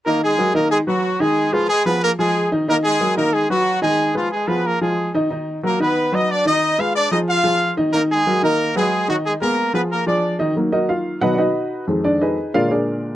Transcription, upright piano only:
X:1
M:4/4
L:1/8
Q:1/4=183
K:Ebm
V:1 name="Upright piano"
[E,Ee]2 [G,GB] [E,Ee]2 [^F,^F=B]2 [^D,^D^d]- | [^D,^D^d] [A,Ac]2 [F,FA]2 [F,FA]2 [E,Ee] | [E,Ee]2 [G,GB] [E,Ee]2 [^F,^F=B]2 [^D,^D^d]- | [^D,^D^d] [A,Ac]2 [F,FA]2 [F,FA]2 [E,Ee] |
[E,Ee]2 [G,GB] [E,Ee]2 [^F,^F=B]2 [^D,^D^d]- | [^D,^D^d] [A,Ac]2 [F,FA]2 [F,FA]2 [E,Ee] | [E,Ee]2 [G,GB] [E,Ee]2 [^F,^F=B]2 [^D,^D^d]- | [^D,^D^d] [A,CA]2 [F,FA]2 [F,FA]2 [E,Ee] |
z [EGBe] [Ff]2 [^F=B^d^f] [^DFB=d^d]3 | z [=D=d] [EAce]2 [FBdf] [DAB_d=d]3 |]
V:2 name="Upright piano" clef=bass
z8 | z8 | z8 | z8 |
z8 | z8 | z8 | z8 |
[E,G,B,]4 [=B,,^D,^F,] z3 | [F,,E,A,]3 z [B,,=D,A,]4 |]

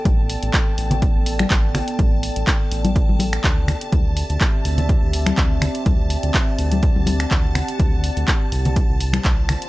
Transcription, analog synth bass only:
X:1
M:4/4
L:1/16
Q:"Swing 16ths" 1/4=124
K:Ddor
V:1 name="Analog synth bass" clef=bass
A,,,3 A,,, z2 A,,,3 A,,,3 A,,,3 z | A,,,3 A,,, z2 A,,,3 A,,,3 D,,3 z | D,,3 D,, z2 D,,3 D,,3 D,,3 z | D,,3 D,, z2 D,,3 D,,3 D,,3 z |
D,,3 D,, z2 C,,3 C,,3 C,,3 z |]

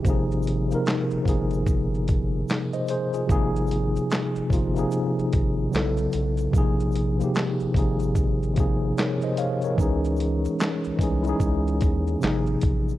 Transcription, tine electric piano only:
X:1
M:4/4
L:1/16
Q:"Swing 16ths" 1/4=74
K:Ab
V:1 name="Tine electric piano"
z12 z [ce] [Ac] [FA]- | [FA] z12 z3 | z12 [Bd] [ce] [df] [Bd]- | [Bd] z12 z3 |]
V:2 name="Tine electric piano"
[C,F,B,EA]2 z [C,F,B,EB]2 z [C,F,B,EA]2 z8 | [C,F,B,EA]4 z2 [C,F,B,EF] [C,F,B,EA]4- [C,F,B,EA] [D,^F,=B,_F=A]3 z | [C,F,B,EA]2 z [C,F,B,EG]2 z [C,F,B,EA]2 z2 [C,F,B,EA]4 z2 | [_F,A,DEA]4 z2 [F,A,DEA] [A,DE_FA]4- [A,DEFA] [C,=F,B,EA]3 z |]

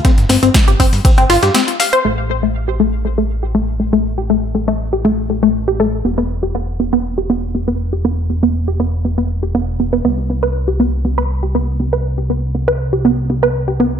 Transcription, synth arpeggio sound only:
X:1
M:4/4
L:1/16
Q:1/4=120
K:C
V:1 name="Synth arpeggio sound"
C z C C z G C z C C F G C z f c | A, z A, A, z G A, z A, A, z G A, z A, A, | z G A, z A, A, z G A, z A, A, z G A, z | B, B, z G B, z B, B, z G B, z B, B, z G |
B, z B, B, z G B, z B, B, z G B, z B, B, | B, z B, B z G B, z B, B z G B, z B, B | z G B, z B, B z G B, z B, B z G B, z |]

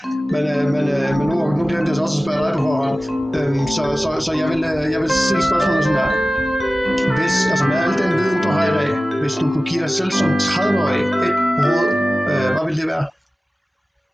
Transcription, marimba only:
X:1
M:5/4
L:1/8
Q:1/4=119
K:C
V:1 name="Marimba"
C A C G A, G2 C2 A | C A C G A, G2 C2 A | C2 G A, A C G C2 G | C2 G A, A C G C2 G |
B,2 G B, G B, F B,2 G |]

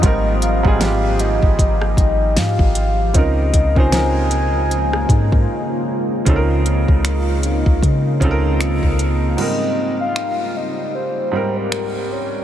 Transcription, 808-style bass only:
X:1
M:4/4
L:1/16
Q:"Swing 16ths" 1/4=77
K:Ab
V:1 name="808-style bass" clef=bass
A,,,3 A,,,4 A,,,3 A,,,2 A,, A,,,3 | D,,2 D,,8 A,,2 z4 | D,,3 D,,4 D,, D,2 D,,3 D,,3 | z16 |]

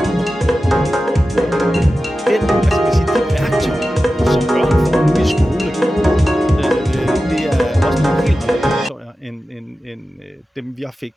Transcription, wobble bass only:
X:1
M:4/4
L:1/16
Q:"Swing 16ths" 1/4=135
K:Bbm
V:1 name="Wobble bass" clef=bass
B,,, z4 F,, A,,, z4 B,,,4 B,,, | F,,, z4 C,, E,,, z6 z F,,, z | A,,, z4 E,, G,,, z2 A,,,4- A,,, E,, z | E,,, z4 B,,, D,, z6 z E,,, z |
B,,, z4 F,, A,,,2 B,,, z4 F,,, z2 |]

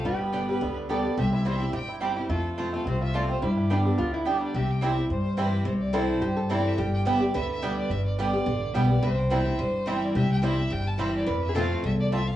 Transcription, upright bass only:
X:1
M:4/4
L:1/8
Q:"Swing" 1/4=214
K:C
V:1 name="Upright bass" clef=bass
G,,,4 D,,4 | C,,4 G,,,4 | F,,4 C,,4 | G,,4 D,,4 |
C,,4 G,,4 | C,,4 G,,4 | G,,,4 D,,4 | G,,,4 A,,,2 B,,,2 |
C,,4 G,,,4 | C,,4 G,,,4 | F,,4 C,,4 |]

